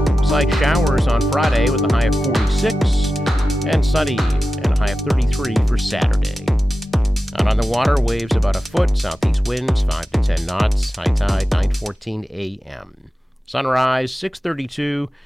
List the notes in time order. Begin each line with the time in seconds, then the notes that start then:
Already playing: G2 D3 D4 G4 G5
0.06 G3, kick, closed hi-hat
0.18 G1 G4, closed hi-hat
0.29 G1 D#4, open hi-hat
0.41 G1 G3, closed hi-hat
0.52 G4, kick, clap, closed hi-hat
0.64 G1 D#4, closed hi-hat
0.75 G1 G3, open hi-hat
0.87 G1 G4, closed hi-hat
0.98 kick, closed hi-hat
1.10 F#5, closed hi-hat
1.21 open hi-hat
1.33 closed hi-hat
1.44 kick, clap, closed hi-hat
1.55 closed hi-hat
1.67 open hi-hat
1.78 closed hi-hat
1.90 kick, closed hi-hat
2.01 closed hi-hat
2.13 open hi-hat
2.24 closed hi-hat
2.35 kick, clap, closed hi-hat
2.47 closed hi-hat
2.58 open hi-hat
2.70 closed hi-hat
2.81 kick, closed hi-hat
2.93 closed hi-hat
3.04 open hi-hat
3.16 closed hi-hat
3.27 kick, clap, closed hi-hat
3.39 clap, closed hi-hat
3.50 open hi-hat
3.62 closed hi-hat
3.73 kick, closed hi-hat
3.84 closed hi-hat
3.96 open hi-hat
4.07 closed hi-hat
4.19 kick, clap, closed hi-hat
4.30 closed hi-hat
4.42 open hi-hat
4.53 closed hi-hat
4.64 kick, closed hi-hat
4.76 closed hi-hat
4.87 open hi-hat
4.99 closed hi-hat
5.10 kick, closed hi-hat
5.22 closed hi-hat
5.33 open hi-hat
5.45 closed hi-hat
5.56 kick, closed hi-hat
5.68 closed hi-hat
5.79 open hi-hat
5.90 closed hi-hat
6.02 kick, closed hi-hat
6.13 closed hi-hat
6.25 open hi-hat
6.36 closed hi-hat
6.48 kick, closed hi-hat
6.59 closed hi-hat
6.71 open hi-hat
6.82 closed hi-hat
6.93 kick, closed hi-hat
7.05 closed hi-hat
7.16 open hi-hat
7.28 closed hi-hat
7.39 kick, closed hi-hat
7.51 closed hi-hat
7.62 open hi-hat
7.74 closed hi-hat
7.85 kick, closed hi-hat
7.97 closed hi-hat
8.08 open hi-hat
8.20 closed hi-hat
8.31 kick, closed hi-hat
8.42 closed hi-hat
8.54 open hi-hat
8.65 closed hi-hat
8.77 kick, closed hi-hat
8.88 closed hi-hat
9.00 open hi-hat
9.11 closed hi-hat
9.23 kick, closed hi-hat
9.34 closed hi-hat
9.45 open hi-hat
9.57 closed hi-hat
9.68 kick, closed hi-hat
9.80 closed hi-hat
9.91 open hi-hat
10.03 closed hi-hat
10.14 kick, closed hi-hat
10.26 closed hi-hat
10.37 open hi-hat
10.49 closed hi-hat
10.60 kick, closed hi-hat
10.72 closed hi-hat
10.83 open hi-hat
10.94 closed hi-hat
11.06 kick, closed hi-hat
11.17 closed hi-hat
11.29 kick, open hi-hat
11.40 closed hi-hat
11.52 kick, closed hi-hat
11.63 closed hi-hat
11.74 open hi-hat
11.86 closed hi-hat